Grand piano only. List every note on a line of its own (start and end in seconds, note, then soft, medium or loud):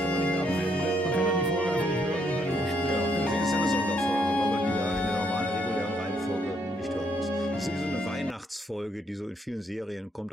0.00 0.49 D#2 medium
0.00 0.15 F#3 medium
0.00 0.16 C#4 medium
0.00 0.16 A#4 medium
0.15 0.44 F#3 medium
0.15 0.44 C#4 medium
0.15 0.44 A#4 medium
0.48 0.79 F#2 medium
0.81 1.10 F#3 medium
0.81 1.10 D#4 medium
0.81 1.11 A#4 medium
1.14 1.43 F#3 medium
1.14 1.43 D#4 medium
1.14 1.43 A#4 medium
1.45 1.76 F#3 medium
1.45 1.76 D#4 medium
1.45 1.76 A#4 medium
1.79 2.10 F#3 medium
1.79 2.11 D#4 medium
1.79 2.11 A#4 medium
2.14 2.45 F#3 medium
2.14 2.46 D#4 medium
2.14 2.46 A#4 medium
2.50 2.86 F2 medium
2.89 3.24 G#3 medium
2.89 3.24 C#4 medium
2.89 3.24 C#5 medium
3.28 3.61 G#3 medium
3.28 3.61 C#4 medium
3.28 3.61 C#5 medium
3.64 3.95 G#3 soft
3.64 3.95 C#4 medium
3.99 4.29 G#3 medium
3.99 4.29 C#4 medium
3.99 4.30 C#5 medium
4.34 4.64 G#3 medium
4.34 4.64 C#4 medium
4.34 4.64 C#5 medium
4.68 5.01 F#2 medium
5.02 5.34 A3 medium
5.02 5.34 C#4 soft
5.02 5.34 C#5 medium
5.39 5.69 A3 soft
5.39 5.70 C#4 soft
5.39 5.70 C#5 medium
5.73 6.05 A3 soft
5.73 6.05 C#4 soft
5.73 6.05 C#5 soft
6.09 6.41 A3 soft
6.09 6.41 C#4 soft
6.09 6.41 C#5 medium
6.45 6.77 A3 soft
6.45 6.77 C#4 soft
6.45 6.77 C#5 soft
6.81 7.16 F2 medium
7.18 7.50 G#3 soft
7.18 7.50 C#4 soft
7.18 7.51 C#5 soft
7.55 7.90 F#2 medium
7.91 8.24 A#3 soft
7.91 8.24 D#4 soft
7.91 8.25 C#5 soft